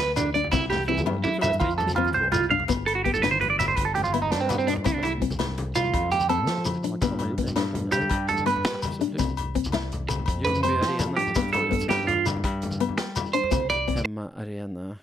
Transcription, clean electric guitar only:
0, 0, Header, 1, 3, 480
1, 0, Start_track
1, 0, Tempo, 360794
1, 706, Time_signature, 12, 3, 24, 8
1, 18701, End_track
2, 0, Start_track
2, 0, Title_t, "Clean electric guitar"
2, 0, Program_c, 0, 27
2, 0, Note_on_c, 0, 71, 87
2, 151, Note_off_c, 0, 71, 0
2, 218, Note_on_c, 0, 62, 74
2, 387, Note_off_c, 0, 62, 0
2, 454, Note_on_c, 0, 74, 78
2, 624, Note_off_c, 0, 74, 0
2, 687, Note_on_c, 0, 64, 92
2, 859, Note_off_c, 0, 64, 0
2, 927, Note_on_c, 0, 67, 73
2, 1099, Note_off_c, 0, 67, 0
2, 1170, Note_on_c, 0, 64, 71
2, 1341, Note_off_c, 0, 64, 0
2, 1645, Note_on_c, 0, 64, 73
2, 1817, Note_off_c, 0, 64, 0
2, 1890, Note_on_c, 0, 76, 76
2, 2060, Note_off_c, 0, 76, 0
2, 2123, Note_on_c, 0, 65, 78
2, 2295, Note_off_c, 0, 65, 0
2, 2365, Note_on_c, 0, 69, 77
2, 2536, Note_off_c, 0, 69, 0
2, 2606, Note_on_c, 0, 65, 75
2, 2777, Note_off_c, 0, 65, 0
2, 2851, Note_on_c, 0, 72, 84
2, 3020, Note_off_c, 0, 72, 0
2, 3084, Note_on_c, 0, 65, 76
2, 3255, Note_off_c, 0, 65, 0
2, 3332, Note_on_c, 0, 77, 83
2, 3500, Note_off_c, 0, 77, 0
2, 3809, Note_on_c, 0, 69, 91
2, 3920, Note_off_c, 0, 69, 0
2, 3925, Note_on_c, 0, 66, 76
2, 4044, Note_off_c, 0, 66, 0
2, 4049, Note_on_c, 0, 67, 73
2, 4168, Note_off_c, 0, 67, 0
2, 4173, Note_on_c, 0, 69, 74
2, 4285, Note_on_c, 0, 71, 77
2, 4293, Note_off_c, 0, 69, 0
2, 4399, Note_off_c, 0, 71, 0
2, 4404, Note_on_c, 0, 72, 83
2, 4527, Note_off_c, 0, 72, 0
2, 4533, Note_on_c, 0, 71, 84
2, 4649, Note_off_c, 0, 71, 0
2, 4654, Note_on_c, 0, 74, 81
2, 4770, Note_off_c, 0, 74, 0
2, 4775, Note_on_c, 0, 76, 94
2, 4890, Note_off_c, 0, 76, 0
2, 4895, Note_on_c, 0, 72, 80
2, 5010, Note_off_c, 0, 72, 0
2, 5010, Note_on_c, 0, 71, 72
2, 5121, Note_on_c, 0, 69, 73
2, 5131, Note_off_c, 0, 71, 0
2, 5246, Note_off_c, 0, 69, 0
2, 5252, Note_on_c, 0, 67, 87
2, 5365, Note_off_c, 0, 67, 0
2, 5370, Note_on_c, 0, 65, 74
2, 5493, Note_off_c, 0, 65, 0
2, 5493, Note_on_c, 0, 64, 79
2, 5607, Note_off_c, 0, 64, 0
2, 5613, Note_on_c, 0, 63, 72
2, 5732, Note_off_c, 0, 63, 0
2, 5732, Note_on_c, 0, 62, 74
2, 5852, Note_off_c, 0, 62, 0
2, 5859, Note_on_c, 0, 60, 64
2, 5977, Note_off_c, 0, 60, 0
2, 5977, Note_on_c, 0, 59, 72
2, 6091, Note_off_c, 0, 59, 0
2, 6097, Note_on_c, 0, 60, 72
2, 6214, Note_off_c, 0, 60, 0
2, 6215, Note_on_c, 0, 62, 85
2, 6328, Note_off_c, 0, 62, 0
2, 6463, Note_on_c, 0, 64, 76
2, 6576, Note_off_c, 0, 64, 0
2, 6576, Note_on_c, 0, 62, 68
2, 6694, Note_off_c, 0, 62, 0
2, 6695, Note_on_c, 0, 64, 77
2, 6813, Note_off_c, 0, 64, 0
2, 7657, Note_on_c, 0, 65, 75
2, 8104, Note_off_c, 0, 65, 0
2, 8136, Note_on_c, 0, 67, 89
2, 8368, Note_off_c, 0, 67, 0
2, 8374, Note_on_c, 0, 69, 91
2, 8823, Note_off_c, 0, 69, 0
2, 10540, Note_on_c, 0, 67, 78
2, 10987, Note_off_c, 0, 67, 0
2, 11024, Note_on_c, 0, 69, 93
2, 11256, Note_off_c, 0, 69, 0
2, 11261, Note_on_c, 0, 71, 90
2, 11708, Note_off_c, 0, 71, 0
2, 13897, Note_on_c, 0, 71, 86
2, 14134, Note_off_c, 0, 71, 0
2, 14141, Note_on_c, 0, 72, 81
2, 14590, Note_off_c, 0, 72, 0
2, 14854, Note_on_c, 0, 67, 88
2, 15306, Note_off_c, 0, 67, 0
2, 15334, Note_on_c, 0, 69, 95
2, 15786, Note_off_c, 0, 69, 0
2, 15819, Note_on_c, 0, 67, 83
2, 16055, Note_off_c, 0, 67, 0
2, 16059, Note_on_c, 0, 65, 78
2, 16295, Note_off_c, 0, 65, 0
2, 17739, Note_on_c, 0, 72, 89
2, 18187, Note_off_c, 0, 72, 0
2, 18222, Note_on_c, 0, 74, 99
2, 18669, Note_off_c, 0, 74, 0
2, 18701, End_track
3, 0, Start_track
3, 0, Title_t, "Muted clean electric guitar strokes"
3, 6333, Note_on_c, 9, 29, 69
3, 6466, Note_off_c, 9, 29, 0
3, 13417, Note_on_c, 9, 29, 84
3, 13550, Note_off_c, 9, 29, 0
3, 18701, End_track
0, 0, End_of_file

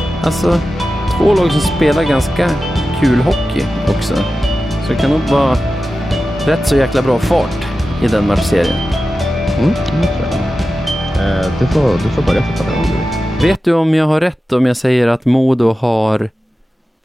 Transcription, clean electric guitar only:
0, 0, Header, 1, 2, 480
1, 0, Start_track
1, 0, Key_signature, 1, "minor"
1, 0, Tempo, 560224
1, 921, Time_signature, 4, 2, 24, 8
1, 11610, End_track
2, 0, Start_track
2, 0, Title_t, "Clean electric guitar"
2, 0, Program_c, 0, 27
2, 0, Note_on_c, 0, 71, 86
2, 675, Note_off_c, 0, 71, 0
2, 685, Note_on_c, 0, 71, 88
2, 1248, Note_off_c, 0, 71, 0
2, 1282, Note_on_c, 0, 67, 71
2, 1405, Note_off_c, 0, 67, 0
2, 1412, Note_on_c, 0, 69, 85
2, 1762, Note_off_c, 0, 69, 0
2, 1766, Note_on_c, 0, 71, 89
2, 2241, Note_off_c, 0, 71, 0
2, 2244, Note_on_c, 0, 69, 77
2, 2355, Note_off_c, 0, 69, 0
2, 2365, Note_on_c, 0, 69, 84
2, 2847, Note_off_c, 0, 69, 0
2, 2850, Note_on_c, 0, 74, 92
2, 3310, Note_off_c, 0, 74, 0
2, 3321, Note_on_c, 0, 74, 83
2, 3562, Note_off_c, 0, 74, 0
2, 3565, Note_on_c, 0, 72, 77
2, 3799, Note_off_c, 0, 72, 0
2, 3803, Note_on_c, 0, 74, 82
2, 4276, Note_off_c, 0, 74, 0
2, 4280, Note_on_c, 0, 76, 96
2, 4517, Note_off_c, 0, 76, 0
2, 4527, Note_on_c, 0, 76, 89
2, 5241, Note_off_c, 0, 76, 0
2, 5244, Note_on_c, 0, 74, 85
2, 5481, Note_off_c, 0, 74, 0
2, 5491, Note_on_c, 0, 74, 75
2, 5931, Note_off_c, 0, 74, 0
2, 7184, Note_on_c, 0, 76, 83
2, 7395, Note_off_c, 0, 76, 0
2, 7410, Note_on_c, 0, 79, 95
2, 7627, Note_off_c, 0, 79, 0
2, 7655, Note_on_c, 0, 76, 89
2, 7888, Note_on_c, 0, 74, 86
2, 7893, Note_off_c, 0, 76, 0
2, 8584, Note_off_c, 0, 74, 0
2, 8594, Note_on_c, 0, 74, 87
2, 8841, Note_on_c, 0, 76, 92
2, 8843, Note_off_c, 0, 74, 0
2, 9311, Note_off_c, 0, 76, 0
2, 9315, Note_on_c, 0, 79, 84
2, 10243, Note_off_c, 0, 79, 0
2, 10529, Note_on_c, 0, 67, 75
2, 10877, Note_off_c, 0, 67, 0
2, 10880, Note_on_c, 0, 69, 80
2, 11487, Note_on_c, 0, 71, 88
2, 11499, Note_off_c, 0, 69, 0
2, 11610, Note_off_c, 0, 71, 0
2, 11610, End_track
0, 0, End_of_file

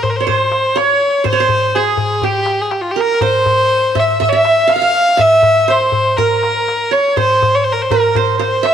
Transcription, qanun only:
0, 0, Header, 1, 2, 480
1, 0, Start_track
1, 0, Tempo, 492611
1, 1223, Time_signature, 4, 2, 24, 8
1, 8510, End_track
2, 0, Start_track
2, 0, Title_t, "Qanun"
2, 0, Program_c, 0, 107
2, 0, Note_on_c, 0, 68, 62
2, 0, Note_on_c, 0, 70, 65
2, 199, Note_on_c, 0, 73, 56
2, 242, Note_off_c, 0, 68, 0
2, 260, Note_on_c, 0, 72, 73
2, 318, Note_off_c, 0, 73, 0
2, 424, Note_off_c, 0, 70, 0
2, 737, Note_on_c, 0, 73, 78
2, 795, Note_off_c, 0, 72, 0
2, 1209, Note_on_c, 0, 72, 74
2, 1267, Note_off_c, 0, 73, 0
2, 1292, Note_on_c, 0, 73, 67
2, 1351, Note_off_c, 0, 72, 0
2, 1365, Note_on_c, 0, 72, 74
2, 1423, Note_off_c, 0, 73, 0
2, 1711, Note_on_c, 0, 68, 68
2, 2176, Note_on_c, 0, 67, 56
2, 2234, Note_off_c, 0, 68, 0
2, 2393, Note_off_c, 0, 72, 0
2, 2883, Note_on_c, 0, 70, 55
2, 3134, Note_on_c, 0, 72, 72
2, 3399, Note_off_c, 0, 67, 0
2, 3850, Note_on_c, 0, 76, 71
2, 3986, Note_off_c, 0, 70, 0
2, 4088, Note_off_c, 0, 76, 0
2, 4092, Note_on_c, 0, 76, 80
2, 4163, Note_off_c, 0, 72, 0
2, 4210, Note_off_c, 0, 76, 0
2, 4214, Note_on_c, 0, 76, 77
2, 4555, Note_on_c, 0, 77, 82
2, 4613, Note_off_c, 0, 76, 0
2, 4637, Note_on_c, 0, 76, 71
2, 4690, Note_off_c, 0, 77, 0
2, 4694, Note_on_c, 0, 77, 78
2, 4752, Note_off_c, 0, 76, 0
2, 5039, Note_on_c, 0, 76, 80
2, 5098, Note_off_c, 0, 77, 0
2, 5534, Note_on_c, 0, 72, 74
2, 5938, Note_off_c, 0, 76, 0
2, 6023, Note_on_c, 0, 70, 64
2, 6562, Note_off_c, 0, 72, 0
2, 6735, Note_on_c, 0, 73, 59
2, 6987, Note_on_c, 0, 72, 61
2, 7045, Note_off_c, 0, 73, 0
2, 7126, Note_off_c, 0, 70, 0
2, 7712, Note_on_c, 0, 70, 67
2, 7950, Note_off_c, 0, 72, 0
2, 7954, Note_on_c, 0, 72, 77
2, 8175, Note_off_c, 0, 72, 0
2, 8179, Note_on_c, 0, 72, 72
2, 8408, Note_on_c, 0, 76, 78
2, 8510, Note_off_c, 0, 70, 0
2, 8510, Note_off_c, 0, 72, 0
2, 8510, Note_off_c, 0, 76, 0
2, 8510, End_track
0, 0, End_of_file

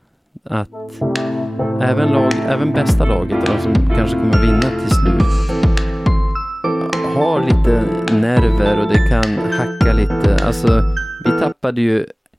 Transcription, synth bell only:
0, 0, Header, 1, 2, 480
1, 0, Start_track
1, 0, Key_signature, 0, "minor"
1, 0, Tempo, 576923
1, 483, Time_signature, 4, 2, 24, 8
1, 9588, End_track
2, 0, Start_track
2, 0, Title_t, "Synth bell"
2, 0, Program_c, 0, 98
2, 3605, Note_on_c, 0, 89, 92
2, 4086, Note_on_c, 0, 88, 82
2, 4099, Note_off_c, 0, 89, 0
2, 4324, Note_on_c, 0, 86, 92
2, 4332, Note_off_c, 0, 88, 0
2, 5010, Note_off_c, 0, 86, 0
2, 5043, Note_on_c, 0, 84, 80
2, 5285, Note_on_c, 0, 88, 93
2, 5290, Note_off_c, 0, 84, 0
2, 5507, Note_off_c, 0, 88, 0
2, 5523, Note_on_c, 0, 86, 84
2, 5761, Note_on_c, 0, 84, 88
2, 5771, Note_off_c, 0, 86, 0
2, 5985, Note_off_c, 0, 84, 0
2, 6001, Note_on_c, 0, 81, 84
2, 6929, Note_off_c, 0, 81, 0
2, 6963, Note_on_c, 0, 83, 87
2, 7186, Note_off_c, 0, 83, 0
2, 7202, Note_on_c, 0, 81, 88
2, 7426, Note_off_c, 0, 81, 0
2, 7443, Note_on_c, 0, 93, 106
2, 7924, Note_on_c, 0, 91, 96
2, 7937, Note_off_c, 0, 93, 0
2, 8147, Note_off_c, 0, 91, 0
2, 8161, Note_on_c, 0, 89, 105
2, 8884, Note_on_c, 0, 88, 90
2, 8904, Note_off_c, 0, 89, 0
2, 9124, Note_on_c, 0, 91, 101
2, 9131, Note_off_c, 0, 88, 0
2, 9347, Note_off_c, 0, 91, 0
2, 9366, Note_on_c, 0, 89, 94
2, 9588, Note_off_c, 0, 89, 0
2, 9588, End_track
0, 0, End_of_file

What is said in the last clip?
Att även, lag, även bästa laget och de som kanske kommer vinna till slut har lite nerver och det kan hacka lite. Alltså, vi tappade ju